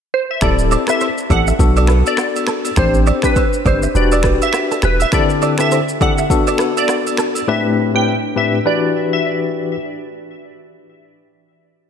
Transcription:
0.14 C5
0.31 E5
0.41 D1 C4 E4 G4 A4 D5, finger snap, kick, cross-stick, shaker
0.59 shaker
0.71 D5, high agogo, shaker
0.87 C4 E4 G4 A4 B4 E5, finger snap, cross-stick, shaker
1.01 C5, high agogo, shaker
1.18 shaker
1.30 A1 C4 E4 G4 A4 D5 F#5, kick, high agogo, shaker
1.47 E5, shaker
1.59 B1 B3 D4 F#4 A4, kick, shaker
1.76 D5, high agogo, shaker
1.87 B4, finger snap, cross-stick, shaker
2.06 D5, high agogo, shaker
2.17 finger snap, cross-stick, low woodblock, shaker
2.36 high agogo, shaker
2.47 A4, finger snap, cross-stick, shaker
2.65 high agogo, shaker
2.76 A1 C4 D4 G4 C5, finger snap, kick, cross-stick, shaker
2.94 shaker
3.07 D5, high agogo, shaker
3.22 C4 D4 G4 B4, finger snap, kick, cross-stick, shaker
3.36 C5, kick, high agogo, shaker
3.53 shaker
3.65 G1 C4 D4 G4 B4 C5 D5, kick, high agogo, shaker
3.83 E5, shaker
3.95 E1 D4 F#4 G4 B4 D5, shaker
4.12 D5, high agogo, shaker
4.23 B4, finger snap, kick, cross-stick, shaker
4.42 E5, high agogo, shaker
4.53 finger snap, cross-stick, low woodblock, shaker
4.71 A4, high agogo, shaker
4.82 E1 G4 B4, finger snap, cross-stick, shaker
5.00 E5, high agogo, shaker
5.12 D3 C4 E4 G4 A4 D5, finger snap, kick, cross-stick, shaker
5.30 shaker
5.42 D5, high agogo, shaker
5.58 D3 C4 E4 G4 A4 B4 E5, finger snap, cross-stick, shaker
5.71 C5, high agogo, shaker
5.89 shaker
6.01 D3 C4 E4 G4 A4 D5 F#5, kick, high agogo, shaker
6.18 E5, shaker
6.30 B3 D4 F#4 A4, kick, shaker
6.47 D5, high agogo, shaker
6.58 B4, finger snap, cross-stick, shaker
6.77 D5, high agogo, shaker
6.88 finger snap, cross-stick, low woodblock, shaker
7.07 high agogo, shaker
7.17 A4, finger snap, cross-stick, shaker
7.35 high agogo, shaker
7.48 A2 C4 D4 G4 B4 E5
7.94 A2 C4 D4 G4 B4 G5
8.36 A2 C4 D4 G4 B4 E5
8.65 E3 D4 F#4 G4 B4 D5
9.13 E5

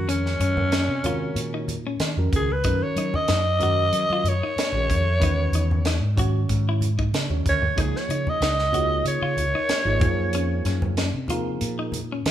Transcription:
Already playing: D#3 G#3 C#4 F#4 A#4
0.07 F2 C#4, closed hi-hat
0.26 snare
0.40 F#2 C#4, closed hi-hat
0.57 high conga, low conga
0.72 C#4, snare, closed hi-hat
0.88 C3
1.03 D#3 G#3 F4 F#4 A#4 C#5, closed hi-hat, low conga
1.35 A#2, closed hi-hat
1.54 D#4
1.68 closed hi-hat, high conga
1.87 C#4
2.00 D#3, snare, closed hi-hat
2.17 F2 D#3 G#3 C#4 F#4 A#4
2.32 C#2 G#4, kick, closed hi-hat, high conga, low conga
2.52 B4
2.64 F#2 D#3 G#3 C#4 D#4 F#4 A#4, kick, closed hi-hat
2.83 C#5
2.96 F#3 D#4, closed hi-hat
3.14 D#5, muted fretless electric bass stroke, high conga, low conga
3.28 F#2 D#4, snare, closed hi-hat
3.59 D#3 G#3 C#4 F#4 A#4, closed hi-hat, low conga
3.92 F#3, closed hi-hat
4.10 F#3 F4
4.24 F#2, closed hi-hat, high conga
4.28 C#5
4.43 D#4
4.56 muted fretless electric bass stroke, snare, closed hi-hat
4.72 A#1 D#3 G#3 C#4 F#4 G#4
4.89 F2, kick, closed hi-hat, high conga, low conga
5.19 E2 D#3 G#3 C#4 F#4 B4, kick, closed hi-hat
5.23 D#4
5.52 E2 D#4, closed hi-hat
5.71 high conga, low conga
5.85 D#4, snare, closed hi-hat
6.00 G#2
6.16 D#3 G#3 C#4 F#4 C#5, kick, closed hi-hat, high conga, low conga
6.49 G#2, kick, closed hi-hat
6.69 E4
6.81 closed hi-hat, high conga
6.99 D#4, kick
7.13 C#3, snare, closed hi-hat
7.29 D#2 D#3 G#3 C#4 F#4 C#5, high conga
7.45 D2 C#5, kick, closed hi-hat, low conga
7.62 low conga
7.76 C#2 F3 A#3 D#4 G#4 C#5, kick, closed hi-hat
7.81 G#4
7.96 C#5, snare
8.09 C#3 D#4, closed hi-hat
8.26 D#5, muted fretless electric bass stroke, high conga, low conga
8.41 C#2 D#4, snare, closed hi-hat
8.59 snare
8.72 A#3 D#4 F4 F#4 G#4 C#5, closed hi-hat, low conga
9.05 C#3 C#5, closed hi-hat
9.22 C#3 F4
9.36 C#2, closed hi-hat, high conga
9.55 D#4
9.69 muted fretless electric bass stroke, snare, closed hi-hat
9.85 G#1 F3 A#3 D#4 G#4 D#5
10.00 F#2 F3 A#3 D#4 G#4 C#5, kick, closed hi-hat, high conga, low conga
10.33 F2 C#4, closed hi-hat
10.65 F#2 C#4, snare, closed hi-hat
10.82 high conga, low conga
10.97 C#4, snare, closed hi-hat
11.14 C3
11.28 F3 A#3 D#4 F4 G#4 A#4, closed hi-hat, low conga
11.61 A#2, closed hi-hat
11.79 D#4
11.92 closed hi-hat, high conga
12.12 C#4
12.26 D#3, snare, closed hi-hat

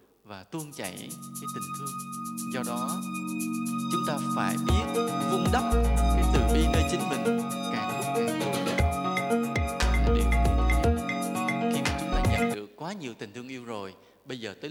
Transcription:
0.58 C#3 F#3 A#3 D#4 D#6, shaker
0.72 shaker
0.85 shaker
0.97 shaker
1.10 shaker
1.22 shaker
1.36 shaker
1.48 shaker
1.62 shaker
1.74 shaker
1.87 shaker
1.99 shaker
2.13 shaker
2.25 shaker
2.38 shaker
2.51 shaker
2.64 shaker
2.77 shaker
2.89 shaker
3.02 shaker
3.15 shaker
3.28 shaker
3.41 shaker
3.53 shaker
3.66 shaker
3.79 shaker
3.92 shaker
4.04 shaker
4.18 shaker
4.30 shaker
4.49 shaker
4.57 shaker
4.69 D#2 F#3, kick, shaker
4.82 C#3
4.87 shaker
4.95 A#3, shaker
5.07 C#3, shaker
5.20 C#3, shaker
5.32 shaker
5.45 F#3, kick, shaker
5.58 C#3, shaker
5.71 A#1 A#3, shaker
5.84 C#3, shaker
5.97 C#3, shaker
6.10 shaker
6.23 F#3, shaker
6.35 C#3, kick, shaker
6.48 A#3, shaker
6.61 C#3, shaker
6.74 D#2 C#3, kick, shaker
6.87 shaker
6.99 F#3, shaker
7.12 C#3, shaker
7.25 A#3, shaker
7.38 C#3, shaker
7.50 C#3, shaker
7.64 shaker
7.76 F#3
7.89 C#3, shaker
8.02 C#3, shaker
8.15 A#3, shaker
8.27 D#4, shaker
8.40 C#3, cross-stick, shaker
8.53 C#4, cross-stick, shaker
8.66 C#4, cross-stick, shaker
8.78 D#2 C#3 F#3 A#3 D#4 D#6, kick, claves, shaker
8.92 shaker
9.04 F#3
9.17 C#3, claves, shaker
9.30 A#3, shaker
9.43 C#3, shaker
9.55 C#3, kick, claves
9.68 shaker
9.81 A#1 F#3, clap, shaker
9.94 C#3, claves, shaker
10.07 A#3, kick
10.20 C#3, shaker
10.32 C#3, claves, shaker
10.45 kick, shaker
10.58 F#3
10.70 C#3, claves, shaker
10.83 D#2 A#3, kick, shaker
10.96 C#3, shaker
11.09 C#3, claves
11.22 shaker
11.35 F#3, shaker
11.48 C#3, claves, shaker
11.61 A#3
11.73 C#3, shaker
11.86 C#3, kick, clap, claves, shaker
11.99 shaker
12.12 D#1 F#3
12.23 G#2 C#3, kick, claves, shaker
12.30 claves
12.36 A#3, claves, shaker
12.42 claves
12.50 C#3, shaker

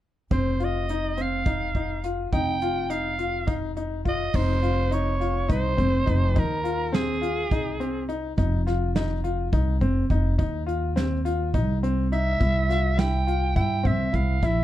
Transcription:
0.31 F1 C4 C5, kick, closed hi-hat
0.60 F4, closed hi-hat
0.64 D#5
0.89 D#4, closed hi-hat
1.17 C4, closed hi-hat
1.22 F5
1.46 D#4, kick, closed hi-hat
1.75 D#4, kick, closed hi-hat
2.04 F4, closed hi-hat
2.32 F1 D#4 G5, kick, closed hi-hat
2.61 F4, closed hi-hat
2.90 D#4 F5, closed hi-hat
3.19 F4, closed hi-hat
3.47 D#4, kick, closed hi-hat
3.77 D#4, closed hi-hat
4.05 F4 D#5, kick, closed hi-hat
4.34 F1 D#4 C5, kick, crash
4.63 F4, closed hi-hat
4.91 D#4 C#5, closed hi-hat
5.20 F4, closed hi-hat
5.49 C2 D#4 C5, kick, closed hi-hat
5.77 F1 C4, kick, closed hi-hat
6.06 F1 D#4, kick, closed hi-hat
6.35 D#2 D#4 A#4, kick, closed hi-hat
6.64 F4, closed hi-hat
6.92 C4 G#4, snare, closed hi-hat
7.21 F4, closed hi-hat
7.51 C2 D#4, kick, closed hi-hat
7.80 C4, closed hi-hat
8.09 D#4, closed hi-hat
8.37 F1 D#4, kick, closed hi-hat
8.67 F4, snare, closed hi-hat
8.96 D#4, snare, closed hi-hat
9.24 F4, closed hi-hat
9.53 C2 D#4, kick, closed hi-hat
9.81 F1 C4, kick, closed hi-hat
10.10 F1 D#4, kick, closed hi-hat
10.38 D#2 D#4, kick, closed hi-hat
10.67 F4, closed hi-hat
10.96 C4, snare, closed hi-hat
11.25 F4, closed hi-hat
11.54 C2 D#4, kick, closed hi-hat
11.83 C4, closed hi-hat
12.12 D#4 E5, closed hi-hat
12.40 C2 E4, kick, closed hi-hat
12.69 F4, snare, closed hi-hat
12.97 E4 G5, snare, closed hi-hat
13.27 F4, closed hi-hat
13.56 G2 E4 G5, kick, closed hi-hat
13.83 C2 C4 E5, kick, closed hi-hat
14.13 C2 E4 F5, kick, closed hi-hat
14.43 A#1 E4 E5, kick, closed hi-hat

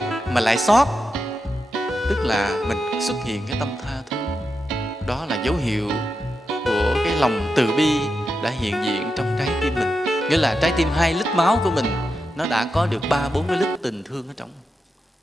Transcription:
Already playing: C#4 E4 F#4
0.11 E4
0.26 F#2 F#4
0.55 C#4 F#4 A4
0.70 C#2
0.85 A2
1.15 A2 C#4 F#4 G#4
1.45 B1
1.74 D4 F#4 B4
1.89 F#2 B4
2.04 D2
2.18 A4
2.33 D2 D4 F#4 B4
2.47 A4
2.63 E2 G#4
2.93 B3 E4 G#4
3.08 B1
3.23 G#2
3.52 G#2 B3 E4 G#4
3.82 A1
4.11 C#4 E4 A4
4.26 E2
4.41 C#2
4.70 G#1 C#4 E4 A4
5.01 F#1
5.30 C#4 F#4 A4
5.46 C#2
5.60 A1
5.90 A1 C#4 F#4 A4
6.20 B1
6.49 D4 F#4 B4
6.64 F#2 B4
6.79 D2
6.95 G#4
7.09 D2 D4 F#4 B4
7.24 A4
7.39 E2 G#4
7.69 E4 G#4 B4
7.84 B1
7.99 G#2
8.28 G#2 E4 G#4 B4
8.58 F#2
8.72 F#4
8.87 C#4 F#4 A4
9.17 A2 F#4
9.32 C#2
9.46 C#2 C#4 F#4 G#4 A4
9.61 A4
9.76 F#2 F#4
10.06 C#4 F#4 A4
10.21 B4
10.36 A2 C#5
10.51 C#2
10.65 C#2 C#4 F#4 B4
10.80 D4
10.95 D2
11.10 F#4
11.25 D4 F#4 G#4 A4
11.39 A4
11.55 F#2
11.70 A1
11.84 B1 D4 F#4 A4
12.14 E2
12.44 B3 E4 G#4
12.74 G#2
12.89 B1
13.03 B1 B3 E4 G#4
13.33 F#2
13.49 F#4
13.63 C#4 F#4 A4

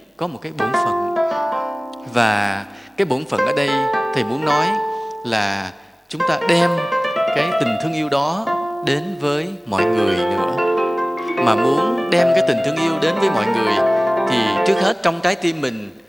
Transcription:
0.60 G4
0.74 F4
1.16 E4
1.31 D4
1.52 C4
3.38 C5
3.68 A4
3.93 G4
4.42 A#4
4.50 A4
6.20 C5
6.41 A#4
6.61 C5
6.78 D5
6.92 C5
7.04 D5
7.16 E5
7.27 F5
7.38 D5
7.51 E5
7.66 F5
8.47 F4
9.78 F3 A4
9.98 G4 C5
10.08 A#4
10.18 A4 C5
10.38 C4
10.57 F4 A4
10.68 A4
10.77 C4 G4
10.98 C5
11.17 F4
11.28 E4
11.37 F3 G4
11.58 F4 A4
11.77 C4
11.98 D5
12.18 C3
12.28 E5
12.38 F5
12.48 G5
12.58 F5
12.67 E5
12.77 G3 D5
12.86 E5
12.97 D5
13.06 C5
13.16 G3 A4
13.26 G4
13.36 A4
13.46 A#4
13.56 G4
13.67 F4
13.76 C3 G4
13.86 A4
13.96 G4
14.07 F4
14.17 G3 G4
14.27 A4
14.36 G4
14.46 F4
14.56 F3 A4
14.76 G4 C5
14.86 A#4

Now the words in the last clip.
có một cái bổn phận. Và cái bổn phận ở đây, thầy muốn nói là chúng ta đem cái tình thương yêu đó đến với mọi người nữa. Mà muốn đem cái tình thương yêu đến với mọi người thì trước hết trong trái tim mình